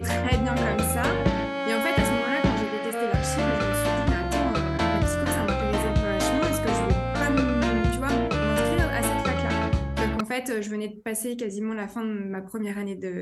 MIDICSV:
0, 0, Header, 1, 6, 480
1, 0, Start_track
1, 0, Key_signature, -1, "minor"
1, 0, Tempo, 470588
1, 1282, Time_signature, 4, 2, 24, 8
1, 10408, End_track
2, 0, Start_track
2, 0, Title_t, "Upright piano"
2, 0, Program_c, 0, 0
2, 88, Note_on_c, 0, 58, 100
2, 93, Note_on_c, 0, 62, 91
2, 97, Note_on_c, 0, 65, 91
2, 100, Note_on_c, 0, 70, 110
2, 235, Note_off_c, 0, 58, 0
2, 238, Note_off_c, 0, 62, 0
2, 240, Note_off_c, 0, 65, 0
2, 241, Note_off_c, 0, 70, 0
2, 568, Note_on_c, 0, 58, 89
2, 572, Note_on_c, 0, 62, 82
2, 579, Note_on_c, 0, 65, 88
2, 580, Note_on_c, 0, 70, 93
2, 715, Note_off_c, 0, 58, 0
2, 717, Note_off_c, 0, 62, 0
2, 720, Note_off_c, 0, 65, 0
2, 721, Note_off_c, 0, 70, 0
2, 1049, Note_on_c, 0, 58, 89
2, 1051, Note_on_c, 0, 62, 88
2, 1058, Note_on_c, 0, 65, 81
2, 1061, Note_on_c, 0, 70, 110
2, 1195, Note_off_c, 0, 58, 0
2, 1196, Note_off_c, 0, 62, 0
2, 1200, Note_off_c, 0, 65, 0
2, 1202, Note_off_c, 0, 70, 0
2, 1279, Note_on_c, 0, 57, 92
2, 1283, Note_on_c, 0, 61, 97
2, 1286, Note_on_c, 0, 64, 100
2, 1291, Note_on_c, 0, 69, 104
2, 1452, Note_off_c, 0, 57, 0
2, 1454, Note_off_c, 0, 61, 0
2, 1456, Note_off_c, 0, 64, 0
2, 1458, Note_off_c, 0, 69, 0
2, 2008, Note_on_c, 0, 57, 108
2, 2012, Note_on_c, 0, 61, 101
2, 2017, Note_on_c, 0, 64, 108
2, 2022, Note_on_c, 0, 69, 106
2, 2165, Note_off_c, 0, 57, 0
2, 2168, Note_off_c, 0, 61, 0
2, 2170, Note_off_c, 0, 64, 0
2, 2174, Note_off_c, 0, 69, 0
2, 2487, Note_on_c, 0, 57, 94
2, 2489, Note_on_c, 0, 61, 91
2, 2494, Note_on_c, 0, 64, 92
2, 2498, Note_on_c, 0, 69, 91
2, 2645, Note_off_c, 0, 57, 0
2, 2646, Note_off_c, 0, 61, 0
2, 2648, Note_off_c, 0, 64, 0
2, 2651, Note_off_c, 0, 69, 0
2, 3446, Note_on_c, 0, 57, 98
2, 3450, Note_on_c, 0, 62, 86
2, 3453, Note_on_c, 0, 65, 90
2, 3457, Note_on_c, 0, 69, 95
2, 3592, Note_off_c, 0, 57, 0
2, 3594, Note_off_c, 0, 62, 0
2, 3596, Note_off_c, 0, 65, 0
2, 3598, Note_off_c, 0, 69, 0
2, 3922, Note_on_c, 0, 57, 90
2, 3927, Note_on_c, 0, 62, 87
2, 3930, Note_on_c, 0, 65, 82
2, 3936, Note_on_c, 0, 69, 109
2, 4070, Note_off_c, 0, 57, 0
2, 4073, Note_off_c, 0, 62, 0
2, 4074, Note_off_c, 0, 65, 0
2, 4077, Note_off_c, 0, 69, 0
2, 4402, Note_on_c, 0, 57, 88
2, 4406, Note_on_c, 0, 62, 81
2, 4408, Note_on_c, 0, 65, 79
2, 4415, Note_on_c, 0, 69, 96
2, 4550, Note_off_c, 0, 57, 0
2, 4552, Note_off_c, 0, 62, 0
2, 4553, Note_off_c, 0, 65, 0
2, 4557, Note_off_c, 0, 69, 0
2, 4882, Note_on_c, 0, 57, 86
2, 4885, Note_on_c, 0, 62, 84
2, 4889, Note_on_c, 0, 65, 82
2, 4894, Note_on_c, 0, 69, 103
2, 5030, Note_off_c, 0, 57, 0
2, 5031, Note_off_c, 0, 62, 0
2, 5033, Note_off_c, 0, 65, 0
2, 5036, Note_off_c, 0, 69, 0
2, 5359, Note_on_c, 0, 60, 81
2, 5363, Note_on_c, 0, 63, 79
2, 5368, Note_on_c, 0, 65, 77
2, 5376, Note_on_c, 0, 69, 101
2, 5508, Note_off_c, 0, 60, 0
2, 5510, Note_off_c, 0, 63, 0
2, 5512, Note_off_c, 0, 65, 0
2, 5516, Note_off_c, 0, 69, 0
2, 5842, Note_on_c, 0, 60, 92
2, 5846, Note_on_c, 0, 63, 85
2, 5850, Note_on_c, 0, 65, 87
2, 5855, Note_on_c, 0, 69, 107
2, 5989, Note_off_c, 0, 60, 0
2, 5991, Note_off_c, 0, 63, 0
2, 5993, Note_off_c, 0, 65, 0
2, 5996, Note_off_c, 0, 69, 0
2, 6320, Note_on_c, 0, 60, 92
2, 6323, Note_on_c, 0, 63, 89
2, 6329, Note_on_c, 0, 65, 77
2, 6335, Note_on_c, 0, 69, 101
2, 6468, Note_off_c, 0, 60, 0
2, 6470, Note_off_c, 0, 63, 0
2, 6473, Note_off_c, 0, 65, 0
2, 6476, Note_off_c, 0, 69, 0
2, 6803, Note_on_c, 0, 60, 102
2, 6808, Note_on_c, 0, 63, 95
2, 6815, Note_on_c, 0, 65, 80
2, 6819, Note_on_c, 0, 69, 110
2, 6950, Note_off_c, 0, 60, 0
2, 6952, Note_off_c, 0, 63, 0
2, 6956, Note_off_c, 0, 65, 0
2, 6958, Note_off_c, 0, 69, 0
2, 7284, Note_on_c, 0, 58, 92
2, 7287, Note_on_c, 0, 62, 85
2, 7291, Note_on_c, 0, 65, 86
2, 7294, Note_on_c, 0, 70, 94
2, 7430, Note_off_c, 0, 58, 0
2, 7432, Note_off_c, 0, 62, 0
2, 7434, Note_off_c, 0, 65, 0
2, 7435, Note_off_c, 0, 70, 0
2, 7768, Note_on_c, 0, 58, 100
2, 7768, Note_on_c, 0, 62, 83
2, 7773, Note_on_c, 0, 65, 96
2, 7777, Note_on_c, 0, 70, 112
2, 7912, Note_off_c, 0, 58, 0
2, 7912, Note_off_c, 0, 62, 0
2, 7915, Note_off_c, 0, 65, 0
2, 7917, Note_off_c, 0, 70, 0
2, 8249, Note_on_c, 0, 58, 95
2, 8254, Note_on_c, 0, 62, 81
2, 8257, Note_on_c, 0, 65, 78
2, 8259, Note_on_c, 0, 70, 94
2, 8393, Note_off_c, 0, 58, 0
2, 8395, Note_off_c, 0, 62, 0
2, 8397, Note_off_c, 0, 65, 0
2, 8398, Note_off_c, 0, 70, 0
2, 8734, Note_on_c, 0, 58, 88
2, 8738, Note_on_c, 0, 62, 84
2, 8746, Note_on_c, 0, 65, 85
2, 8748, Note_on_c, 0, 70, 111
2, 8876, Note_off_c, 0, 58, 0
2, 8878, Note_off_c, 0, 62, 0
2, 8882, Note_off_c, 0, 65, 0
2, 8883, Note_off_c, 0, 70, 0
2, 9205, Note_on_c, 0, 57, 89
2, 9210, Note_on_c, 0, 61, 90
2, 9213, Note_on_c, 0, 64, 75
2, 9217, Note_on_c, 0, 69, 105
2, 9352, Note_off_c, 0, 57, 0
2, 9354, Note_off_c, 0, 61, 0
2, 9355, Note_off_c, 0, 64, 0
2, 9357, Note_off_c, 0, 69, 0
2, 9683, Note_on_c, 0, 57, 95
2, 9688, Note_on_c, 0, 61, 78
2, 9690, Note_on_c, 0, 64, 93
2, 9696, Note_on_c, 0, 69, 106
2, 9831, Note_off_c, 0, 57, 0
2, 9834, Note_off_c, 0, 61, 0
2, 9835, Note_off_c, 0, 64, 0
2, 9837, Note_off_c, 0, 69, 0
2, 10168, Note_on_c, 0, 57, 89
2, 10171, Note_on_c, 0, 61, 79
2, 10174, Note_on_c, 0, 64, 80
2, 10180, Note_on_c, 0, 69, 92
2, 10314, Note_off_c, 0, 57, 0
2, 10315, Note_off_c, 0, 61, 0
2, 10317, Note_off_c, 0, 64, 0
2, 10320, Note_off_c, 0, 69, 0
2, 10408, End_track
3, 0, Start_track
3, 0, Title_t, "Tenor saxophone"
3, 0, Program_c, 1, 66
3, 330, Note_on_c, 1, 60, 100
3, 1017, Note_off_c, 1, 60, 0
3, 1064, Note_on_c, 1, 61, 127
3, 2937, Note_off_c, 1, 61, 0
3, 2983, Note_on_c, 1, 58, 96
3, 3207, Note_on_c, 1, 60, 98
3, 3222, Note_off_c, 1, 58, 0
3, 3453, Note_on_c, 1, 62, 113
3, 3468, Note_off_c, 1, 60, 0
3, 4160, Note_on_c, 1, 65, 95
3, 4175, Note_off_c, 1, 62, 0
3, 4414, Note_on_c, 1, 64, 86
3, 4430, Note_off_c, 1, 65, 0
3, 4882, Note_off_c, 1, 64, 0
3, 4888, Note_on_c, 1, 64, 108
3, 5120, Note_on_c, 1, 62, 103
3, 5135, Note_off_c, 1, 64, 0
3, 5368, Note_off_c, 1, 62, 0
3, 5374, Note_on_c, 1, 62, 91
3, 5592, Note_on_c, 1, 60, 101
3, 5608, Note_off_c, 1, 62, 0
3, 5839, Note_off_c, 1, 60, 0
3, 5845, Note_on_c, 1, 63, 106
3, 6815, Note_on_c, 1, 58, 92
3, 6830, Note_off_c, 1, 63, 0
3, 7039, Note_on_c, 1, 60, 92
3, 7055, Note_off_c, 1, 58, 0
3, 7298, Note_on_c, 1, 62, 99
3, 7314, Note_off_c, 1, 60, 0
3, 7785, Note_on_c, 1, 65, 120
3, 7800, Note_off_c, 1, 62, 0
3, 8121, Note_off_c, 1, 65, 0
3, 8263, Note_on_c, 1, 64, 81
3, 8469, Note_off_c, 1, 64, 0
3, 8494, Note_on_c, 1, 62, 103
3, 8965, Note_on_c, 1, 61, 96
3, 8980, Note_off_c, 1, 62, 0
3, 10404, Note_off_c, 1, 61, 0
3, 10408, End_track
4, 0, Start_track
4, 0, Title_t, "Clean electric guitar"
4, 0, Program_c, 2, 27
4, 86, Note_on_c, 2, 53, 78
4, 93, Note_on_c, 2, 58, 86
4, 96, Note_on_c, 2, 62, 92
4, 98, Note_on_c, 2, 65, 89
4, 256, Note_off_c, 2, 53, 0
4, 259, Note_off_c, 2, 58, 0
4, 261, Note_off_c, 2, 62, 0
4, 262, Note_off_c, 2, 65, 0
4, 570, Note_on_c, 2, 53, 85
4, 573, Note_on_c, 2, 58, 91
4, 576, Note_on_c, 2, 62, 91
4, 580, Note_on_c, 2, 65, 93
4, 737, Note_off_c, 2, 53, 0
4, 739, Note_off_c, 2, 58, 0
4, 740, Note_off_c, 2, 62, 0
4, 742, Note_off_c, 2, 65, 0
4, 1052, Note_on_c, 2, 53, 96
4, 1054, Note_on_c, 2, 58, 91
4, 1059, Note_on_c, 2, 65, 115
4, 1060, Note_on_c, 2, 62, 111
4, 1218, Note_off_c, 2, 53, 0
4, 1219, Note_off_c, 2, 58, 0
4, 1222, Note_off_c, 2, 62, 0
4, 1222, Note_off_c, 2, 65, 0
4, 1279, Note_on_c, 2, 57, 114
4, 1282, Note_on_c, 2, 61, 106
4, 1287, Note_on_c, 2, 64, 103
4, 1288, Note_on_c, 2, 69, 103
4, 1451, Note_off_c, 2, 57, 0
4, 1453, Note_off_c, 2, 61, 0
4, 1456, Note_off_c, 2, 64, 0
4, 1457, Note_off_c, 2, 69, 0
4, 2006, Note_on_c, 2, 57, 108
4, 2007, Note_on_c, 2, 61, 108
4, 2014, Note_on_c, 2, 64, 98
4, 2017, Note_on_c, 2, 69, 106
4, 2164, Note_off_c, 2, 57, 0
4, 2165, Note_off_c, 2, 61, 0
4, 2169, Note_off_c, 2, 64, 0
4, 2171, Note_off_c, 2, 69, 0
4, 2489, Note_on_c, 2, 57, 103
4, 2495, Note_on_c, 2, 61, 94
4, 2499, Note_on_c, 2, 64, 110
4, 2499, Note_on_c, 2, 69, 102
4, 2646, Note_off_c, 2, 57, 0
4, 2649, Note_off_c, 2, 61, 0
4, 2651, Note_off_c, 2, 64, 0
4, 2651, Note_off_c, 2, 69, 0
4, 3447, Note_on_c, 2, 53, 65
4, 3452, Note_on_c, 2, 57, 67
4, 3453, Note_on_c, 2, 62, 71
4, 3457, Note_on_c, 2, 65, 74
4, 3615, Note_off_c, 2, 53, 0
4, 3617, Note_off_c, 2, 57, 0
4, 3618, Note_off_c, 2, 62, 0
4, 3620, Note_off_c, 2, 65, 0
4, 3925, Note_on_c, 2, 53, 95
4, 3929, Note_on_c, 2, 57, 99
4, 3935, Note_on_c, 2, 62, 109
4, 3940, Note_on_c, 2, 65, 98
4, 4093, Note_off_c, 2, 53, 0
4, 4095, Note_off_c, 2, 57, 0
4, 4098, Note_off_c, 2, 62, 0
4, 4101, Note_off_c, 2, 65, 0
4, 4402, Note_on_c, 2, 53, 76
4, 4406, Note_on_c, 2, 57, 84
4, 4411, Note_on_c, 2, 62, 90
4, 4411, Note_on_c, 2, 65, 93
4, 4571, Note_off_c, 2, 53, 0
4, 4573, Note_off_c, 2, 57, 0
4, 4576, Note_off_c, 2, 62, 0
4, 4576, Note_off_c, 2, 65, 0
4, 4879, Note_on_c, 2, 53, 87
4, 4884, Note_on_c, 2, 57, 93
4, 4888, Note_on_c, 2, 62, 84
4, 4892, Note_on_c, 2, 65, 101
4, 5050, Note_off_c, 2, 53, 0
4, 5052, Note_off_c, 2, 57, 0
4, 5054, Note_off_c, 2, 62, 0
4, 5056, Note_off_c, 2, 65, 0
4, 5359, Note_on_c, 2, 51, 84
4, 5364, Note_on_c, 2, 57, 82
4, 5367, Note_on_c, 2, 60, 86
4, 5369, Note_on_c, 2, 65, 81
4, 5529, Note_off_c, 2, 51, 0
4, 5532, Note_off_c, 2, 57, 0
4, 5534, Note_off_c, 2, 60, 0
4, 5534, Note_off_c, 2, 65, 0
4, 5846, Note_on_c, 2, 51, 95
4, 5846, Note_on_c, 2, 57, 97
4, 5854, Note_on_c, 2, 60, 90
4, 5856, Note_on_c, 2, 65, 92
4, 6013, Note_off_c, 2, 51, 0
4, 6013, Note_off_c, 2, 57, 0
4, 6017, Note_off_c, 2, 60, 0
4, 6018, Note_off_c, 2, 65, 0
4, 6326, Note_on_c, 2, 51, 86
4, 6328, Note_on_c, 2, 57, 91
4, 6330, Note_on_c, 2, 60, 100
4, 6334, Note_on_c, 2, 65, 94
4, 6493, Note_off_c, 2, 51, 0
4, 6494, Note_off_c, 2, 57, 0
4, 6495, Note_off_c, 2, 60, 0
4, 6497, Note_off_c, 2, 65, 0
4, 6801, Note_on_c, 2, 51, 95
4, 6803, Note_on_c, 2, 57, 84
4, 6810, Note_on_c, 2, 60, 93
4, 6814, Note_on_c, 2, 65, 94
4, 6970, Note_off_c, 2, 51, 0
4, 6971, Note_off_c, 2, 57, 0
4, 6975, Note_off_c, 2, 60, 0
4, 6976, Note_off_c, 2, 65, 0
4, 7285, Note_on_c, 2, 53, 81
4, 7288, Note_on_c, 2, 58, 65
4, 7291, Note_on_c, 2, 62, 80
4, 7295, Note_on_c, 2, 65, 80
4, 7452, Note_off_c, 2, 53, 0
4, 7454, Note_off_c, 2, 58, 0
4, 7455, Note_off_c, 2, 62, 0
4, 7457, Note_off_c, 2, 65, 0
4, 7764, Note_on_c, 2, 53, 95
4, 7772, Note_on_c, 2, 58, 94
4, 7775, Note_on_c, 2, 62, 106
4, 7779, Note_on_c, 2, 65, 108
4, 7932, Note_off_c, 2, 53, 0
4, 7936, Note_off_c, 2, 58, 0
4, 7937, Note_off_c, 2, 62, 0
4, 7939, Note_off_c, 2, 65, 0
4, 8253, Note_on_c, 2, 53, 81
4, 8256, Note_on_c, 2, 58, 87
4, 8261, Note_on_c, 2, 62, 91
4, 8265, Note_on_c, 2, 65, 88
4, 8417, Note_off_c, 2, 53, 0
4, 8418, Note_off_c, 2, 58, 0
4, 8421, Note_off_c, 2, 62, 0
4, 8423, Note_off_c, 2, 65, 0
4, 8730, Note_on_c, 2, 53, 96
4, 8737, Note_on_c, 2, 58, 91
4, 8738, Note_on_c, 2, 62, 93
4, 8743, Note_on_c, 2, 65, 91
4, 8895, Note_off_c, 2, 53, 0
4, 8899, Note_off_c, 2, 58, 0
4, 8899, Note_off_c, 2, 62, 0
4, 8902, Note_off_c, 2, 65, 0
4, 9210, Note_on_c, 2, 57, 68
4, 9214, Note_on_c, 2, 61, 80
4, 9220, Note_on_c, 2, 64, 76
4, 9220, Note_on_c, 2, 69, 86
4, 9375, Note_off_c, 2, 57, 0
4, 9378, Note_off_c, 2, 61, 0
4, 9381, Note_off_c, 2, 64, 0
4, 9381, Note_off_c, 2, 69, 0
4, 9684, Note_on_c, 2, 57, 86
4, 9689, Note_on_c, 2, 61, 95
4, 9691, Note_on_c, 2, 64, 92
4, 9699, Note_on_c, 2, 69, 96
4, 9853, Note_off_c, 2, 57, 0
4, 9856, Note_off_c, 2, 61, 0
4, 9857, Note_off_c, 2, 64, 0
4, 9860, Note_off_c, 2, 69, 0
4, 10168, Note_on_c, 2, 57, 83
4, 10169, Note_on_c, 2, 61, 94
4, 10173, Note_on_c, 2, 64, 93
4, 10177, Note_on_c, 2, 69, 106
4, 10336, Note_off_c, 2, 57, 0
4, 10336, Note_off_c, 2, 61, 0
4, 10338, Note_off_c, 2, 64, 0
4, 10340, Note_off_c, 2, 69, 0
4, 10408, End_track
5, 0, Start_track
5, 0, Title_t, "Fingered electric bass"
5, 0, Program_c, 3, 33
5, 0, Note_on_c, 3, 41, 81
5, 252, Note_off_c, 3, 41, 0
5, 333, Note_on_c, 3, 38, 86
5, 737, Note_off_c, 3, 38, 0
5, 807, Note_on_c, 3, 40, 91
5, 1019, Note_off_c, 3, 40, 0
5, 1065, Note_on_c, 3, 31, 96
5, 1254, Note_off_c, 3, 31, 0
5, 1289, Note_on_c, 3, 33, 106
5, 1457, Note_off_c, 3, 33, 0
5, 2020, Note_on_c, 3, 33, 89
5, 2172, Note_off_c, 3, 33, 0
5, 2497, Note_on_c, 3, 33, 101
5, 2650, Note_off_c, 3, 33, 0
5, 3205, Note_on_c, 3, 38, 91
5, 3610, Note_off_c, 3, 38, 0
5, 3687, Note_on_c, 3, 33, 91
5, 4162, Note_off_c, 3, 33, 0
5, 4162, Note_on_c, 3, 36, 96
5, 4568, Note_off_c, 3, 36, 0
5, 4646, Note_on_c, 3, 38, 93
5, 4857, Note_off_c, 3, 38, 0
5, 4896, Note_on_c, 3, 40, 93
5, 5087, Note_off_c, 3, 40, 0
5, 5121, Note_on_c, 3, 29, 109
5, 5527, Note_off_c, 3, 29, 0
5, 5599, Note_on_c, 3, 36, 85
5, 6083, Note_off_c, 3, 36, 0
5, 6083, Note_on_c, 3, 33, 88
5, 6489, Note_off_c, 3, 33, 0
5, 6568, Note_on_c, 3, 31, 91
5, 6778, Note_off_c, 3, 31, 0
5, 6827, Note_on_c, 3, 33, 95
5, 7013, Note_off_c, 3, 33, 0
5, 7045, Note_on_c, 3, 34, 94
5, 7530, Note_off_c, 3, 34, 0
5, 7530, Note_on_c, 3, 36, 80
5, 7933, Note_off_c, 3, 36, 0
5, 8003, Note_on_c, 3, 34, 95
5, 8409, Note_off_c, 3, 34, 0
5, 8496, Note_on_c, 3, 38, 88
5, 8703, Note_off_c, 3, 38, 0
5, 8742, Note_on_c, 3, 31, 99
5, 8931, Note_off_c, 3, 31, 0
5, 8967, Note_on_c, 3, 33, 98
5, 9372, Note_off_c, 3, 33, 0
5, 9449, Note_on_c, 3, 40, 83
5, 9853, Note_off_c, 3, 40, 0
5, 9928, Note_on_c, 3, 37, 94
5, 10333, Note_off_c, 3, 37, 0
5, 10408, End_track
6, 0, Start_track
6, 0, Title_t, "Drums"
6, 98, Note_on_c, 9, 69, 72
6, 100, Note_on_c, 9, 42, 85
6, 200, Note_off_c, 9, 69, 0
6, 202, Note_off_c, 9, 42, 0
6, 327, Note_on_c, 9, 36, 127
6, 328, Note_on_c, 9, 42, 89
6, 334, Note_on_c, 9, 69, 52
6, 429, Note_off_c, 9, 36, 0
6, 430, Note_off_c, 9, 42, 0
6, 436, Note_off_c, 9, 69, 0
6, 577, Note_on_c, 9, 69, 70
6, 578, Note_on_c, 9, 42, 92
6, 679, Note_off_c, 9, 69, 0
6, 680, Note_off_c, 9, 42, 0
6, 803, Note_on_c, 9, 37, 98
6, 804, Note_on_c, 9, 69, 56
6, 807, Note_on_c, 9, 42, 71
6, 905, Note_off_c, 9, 37, 0
6, 906, Note_off_c, 9, 69, 0
6, 909, Note_off_c, 9, 42, 0
6, 1057, Note_on_c, 9, 42, 78
6, 1057, Note_on_c, 9, 69, 85
6, 1159, Note_off_c, 9, 42, 0
6, 1159, Note_off_c, 9, 69, 0
6, 1283, Note_on_c, 9, 36, 121
6, 1284, Note_on_c, 9, 38, 121
6, 1284, Note_on_c, 9, 49, 84
6, 1385, Note_off_c, 9, 36, 0
6, 1386, Note_off_c, 9, 38, 0
6, 1386, Note_off_c, 9, 49, 0
6, 2014, Note_on_c, 9, 36, 101
6, 2016, Note_on_c, 9, 38, 100
6, 2116, Note_off_c, 9, 36, 0
6, 2118, Note_off_c, 9, 38, 0
6, 2488, Note_on_c, 9, 38, 107
6, 2488, Note_on_c, 9, 49, 87
6, 2493, Note_on_c, 9, 36, 105
6, 2590, Note_off_c, 9, 38, 0
6, 2590, Note_off_c, 9, 49, 0
6, 2595, Note_off_c, 9, 36, 0
6, 3201, Note_on_c, 9, 36, 120
6, 3203, Note_on_c, 9, 49, 92
6, 3303, Note_off_c, 9, 36, 0
6, 3305, Note_off_c, 9, 49, 0
6, 3451, Note_on_c, 9, 42, 79
6, 3553, Note_off_c, 9, 42, 0
6, 3674, Note_on_c, 9, 37, 91
6, 3678, Note_on_c, 9, 42, 59
6, 3776, Note_off_c, 9, 37, 0
6, 3780, Note_off_c, 9, 42, 0
6, 3923, Note_on_c, 9, 42, 89
6, 4025, Note_off_c, 9, 42, 0
6, 4151, Note_on_c, 9, 42, 78
6, 4159, Note_on_c, 9, 36, 122
6, 4253, Note_off_c, 9, 42, 0
6, 4261, Note_off_c, 9, 36, 0
6, 4403, Note_on_c, 9, 42, 96
6, 4505, Note_off_c, 9, 42, 0
6, 4640, Note_on_c, 9, 37, 90
6, 4643, Note_on_c, 9, 42, 82
6, 4742, Note_off_c, 9, 37, 0
6, 4745, Note_off_c, 9, 42, 0
6, 4885, Note_on_c, 9, 42, 88
6, 4987, Note_off_c, 9, 42, 0
6, 5116, Note_on_c, 9, 42, 76
6, 5118, Note_on_c, 9, 36, 117
6, 5218, Note_off_c, 9, 42, 0
6, 5220, Note_off_c, 9, 36, 0
6, 5367, Note_on_c, 9, 42, 80
6, 5469, Note_off_c, 9, 42, 0
6, 5594, Note_on_c, 9, 37, 95
6, 5597, Note_on_c, 9, 42, 61
6, 5696, Note_off_c, 9, 37, 0
6, 5699, Note_off_c, 9, 42, 0
6, 5845, Note_on_c, 9, 42, 86
6, 5947, Note_off_c, 9, 42, 0
6, 6077, Note_on_c, 9, 42, 92
6, 6078, Note_on_c, 9, 36, 127
6, 6179, Note_off_c, 9, 42, 0
6, 6180, Note_off_c, 9, 36, 0
6, 6323, Note_on_c, 9, 42, 105
6, 6425, Note_off_c, 9, 42, 0
6, 6554, Note_on_c, 9, 37, 92
6, 6557, Note_on_c, 9, 42, 81
6, 6656, Note_off_c, 9, 37, 0
6, 6659, Note_off_c, 9, 42, 0
6, 6805, Note_on_c, 9, 42, 87
6, 6907, Note_off_c, 9, 42, 0
6, 7038, Note_on_c, 9, 36, 127
6, 7039, Note_on_c, 9, 42, 81
6, 7140, Note_off_c, 9, 36, 0
6, 7141, Note_off_c, 9, 42, 0
6, 7295, Note_on_c, 9, 42, 83
6, 7397, Note_off_c, 9, 42, 0
6, 7522, Note_on_c, 9, 37, 104
6, 7525, Note_on_c, 9, 42, 55
6, 7624, Note_off_c, 9, 37, 0
6, 7627, Note_off_c, 9, 42, 0
6, 7771, Note_on_c, 9, 42, 98
6, 7873, Note_off_c, 9, 42, 0
6, 7998, Note_on_c, 9, 42, 76
6, 8001, Note_on_c, 9, 36, 122
6, 8100, Note_off_c, 9, 42, 0
6, 8103, Note_off_c, 9, 36, 0
6, 8250, Note_on_c, 9, 42, 101
6, 8352, Note_off_c, 9, 42, 0
6, 8477, Note_on_c, 9, 37, 102
6, 8480, Note_on_c, 9, 42, 87
6, 8579, Note_off_c, 9, 37, 0
6, 8582, Note_off_c, 9, 42, 0
6, 8732, Note_on_c, 9, 42, 82
6, 8834, Note_off_c, 9, 42, 0
6, 8958, Note_on_c, 9, 42, 86
6, 8961, Note_on_c, 9, 36, 114
6, 9060, Note_off_c, 9, 42, 0
6, 9063, Note_off_c, 9, 36, 0
6, 9214, Note_on_c, 9, 42, 83
6, 9316, Note_off_c, 9, 42, 0
6, 9436, Note_on_c, 9, 37, 106
6, 9440, Note_on_c, 9, 42, 61
6, 9538, Note_off_c, 9, 37, 0
6, 9542, Note_off_c, 9, 42, 0
6, 9691, Note_on_c, 9, 42, 87
6, 9793, Note_off_c, 9, 42, 0
6, 9808, Note_on_c, 9, 37, 66
6, 9910, Note_off_c, 9, 37, 0
6, 9923, Note_on_c, 9, 36, 121
6, 9924, Note_on_c, 9, 42, 87
6, 10025, Note_off_c, 9, 36, 0
6, 10026, Note_off_c, 9, 42, 0
6, 10167, Note_on_c, 9, 42, 100
6, 10269, Note_off_c, 9, 42, 0
6, 10408, End_track
0, 0, End_of_file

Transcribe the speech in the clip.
très bien comme ça. Et en fait, à ce moment-là, quand j'ai détesté l'archi, je me suis dit, mais attends, euh, la psycho, ça m'intéressait vachement. Est-ce que je vais pas, tu vois, m'inscrire à cette fac-là? Sauf qu'en fait, je venais de passer quasiment la fin de ma première année